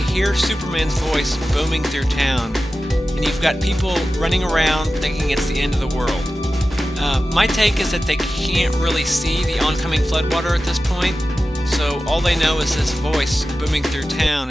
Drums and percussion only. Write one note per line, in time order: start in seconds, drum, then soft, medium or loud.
0.08 kick loud
0.08 closed hi-hat medium
0.25 closed hi-hat medium
0.35 closed hi-hat soft
0.43 snare loud
0.43 closed hi-hat medium
0.52 snare soft
0.61 closed hi-hat medium
0.71 closed hi-hat soft
0.79 closed hi-hat medium
0.88 snare medium
0.96 kick loud
0.96 snare medium
0.96 closed hi-hat medium
1.01 snare medium
1.01 closed hi-hat medium
1.06 snare loud
1.06 snare soft
1.06 closed hi-hat medium
1.14 snare loud
1.14 closed hi-hat medium
1.31 snare medium
1.31 closed hi-hat medium
1.41 snare loud
1.41 snare soft
1.41 closed hi-hat medium
1.49 kick loud
1.49 snare loud
1.49 closed hi-hat medium
1.58 snare loud
1.58 closed hi-hat medium
1.67 closed hi-hat medium
1.85 snare loud
1.85 closed hi-hat medium
2.02 kick loud
2.02 closed hi-hat medium
2.02 open hi-hat medium
2.12 snare soft
2.20 snare medium
2.20 closed hi-hat medium
2.37 kick medium
2.37 snare soft
2.37 closed hi-hat medium
2.55 snare loud
2.55 closed hi-hat medium
2.73 closed hi-hat medium
2.83 snare soft
2.90 kick loud
2.90 closed hi-hat medium
3.08 closed hi-hat medium
3.18 closed hi-hat soft
3.26 snare loud
3.26 closed hi-hat medium
3.36 snare soft
3.43 closed hi-hat medium
3.53 closed hi-hat soft
3.61 closed hi-hat medium
3.71 snare medium
3.79 kick loud
3.79 closed hi-hat medium
3.88 snare soft
3.96 snare loud
3.96 closed hi-hat medium
4.14 closed hi-hat medium
4.23 snare soft
4.31 kick loud
4.31 closed hi-hat medium
4.49 closed hi-hat medium
4.67 snare loud
4.67 closed hi-hat medium
4.85 kick loud
4.85 closed hi-hat medium
4.85 open hi-hat medium
4.94 snare soft
5.02 snare soft
5.02 closed hi-hat medium
5.20 kick medium
5.20 snare medium
5.20 closed hi-hat medium
5.20 closed hi-hat loud
5.37 snare loud
5.37 closed hi-hat medium
5.55 closed hi-hat medium
5.65 snare soft
5.73 kick loud
5.73 closed hi-hat medium
5.73 closed hi-hat loud
5.91 closed hi-hat loud
5.91 closed hi-hat medium
6.00 closed hi-hat soft
6.08 snare loud
6.08 closed hi-hat medium
6.17 snare soft
6.26 closed hi-hat medium
6.35 closed hi-hat soft
6.43 closed hi-hat medium
6.52 snare soft
6.61 kick loud
6.61 closed hi-hat loud
6.61 closed hi-hat medium
6.71 snare soft
6.79 snare loud
6.79 closed hi-hat medium
6.96 closed hi-hat loud
6.96 closed hi-hat medium
7.06 snare soft
7.14 kick loud
7.14 closed hi-hat medium
7.32 closed hi-hat loud
7.32 closed hi-hat medium
7.49 snare loud
7.49 closed hi-hat medium
7.67 kick loud
7.67 snare loud
7.67 closed hi-hat medium
7.67 open hi-hat medium
7.76 snare soft
7.76 snare medium
7.76 closed hi-hat medium
7.81 snare medium
7.81 closed hi-hat medium
7.85 snare medium
7.85 closed hi-hat medium
7.94 snare soft
8.02 kick medium
8.02 closed hi-hat medium
8.02 closed hi-hat loud
8.12 closed hi-hat soft
8.20 snare loud
8.20 closed hi-hat medium
8.30 snare soft
8.37 closed hi-hat medium
8.47 closed hi-hat soft
8.55 kick loud
8.55 closed hi-hat medium
8.55 crash medium
8.73 closed hi-hat loud
8.73 closed hi-hat medium
8.82 closed hi-hat soft
8.90 snare loud
8.90 closed hi-hat medium
9.00 snare soft
9.08 closed hi-hat loud
9.08 closed hi-hat medium
9.18 closed hi-hat soft
9.25 closed hi-hat medium
9.35 snare medium
9.43 kick loud
9.43 closed hi-hat loud
9.43 closed hi-hat medium
9.53 snare soft
9.61 snare loud
9.61 closed hi-hat medium
9.79 closed hi-hat loud
9.79 closed hi-hat medium
9.88 snare soft
9.96 kick loud
9.96 closed hi-hat medium
10.14 closed hi-hat medium
10.14 closed hi-hat loud
10.32 snare loud
10.32 closed hi-hat medium
10.49 kick loud
10.49 closed hi-hat medium
10.49 open hi-hat medium
10.59 snare soft
10.67 snare medium
10.67 closed hi-hat medium
10.84 kick medium
10.84 snare medium
10.84 closed hi-hat medium
10.84 closed hi-hat loud
11.02 snare loud
11.02 closed hi-hat medium
11.20 closed hi-hat medium
11.29 snare soft
11.37 kick loud
11.37 closed hi-hat medium
11.55 closed hi-hat medium
11.65 closed hi-hat soft
11.72 snare loud
11.72 closed hi-hat medium
11.82 snare soft
11.90 closed hi-hat medium
11.99 closed hi-hat soft
12.08 closed hi-hat medium
12.18 snare medium
12.26 kick loud
12.26 snare medium
12.26 closed hi-hat medium
12.31 snare loud
12.31 closed hi-hat medium
12.35 snare loud
12.35 snare soft
12.35 closed hi-hat medium
12.43 snare loud
12.43 closed hi-hat medium
12.61 snare loud
12.61 closed hi-hat medium
12.70 snare loud
12.70 snare soft
12.70 closed hi-hat medium
12.79 kick loud
12.79 snare medium
12.79 closed hi-hat medium
12.88 snare medium
12.88 closed hi-hat medium
12.96 closed hi-hat medium
13.14 snare loud
13.14 closed hi-hat medium
13.31 kick loud
13.31 closed hi-hat medium
13.31 open hi-hat medium
13.41 snare soft
13.49 snare medium
13.49 closed hi-hat medium
13.67 kick medium
13.67 snare medium
13.67 closed hi-hat medium
13.84 snare loud
13.84 closed hi-hat medium
14.02 closed hi-hat medium
14.12 snare soft
14.20 kick loud
14.20 closed hi-hat medium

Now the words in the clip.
hear Superman's voice booming through town, and you've got people running around thinking it's the end of the world. Uh, my take is that they can't really see the oncoming floodwater at this point, so all they know is this voice booming through town,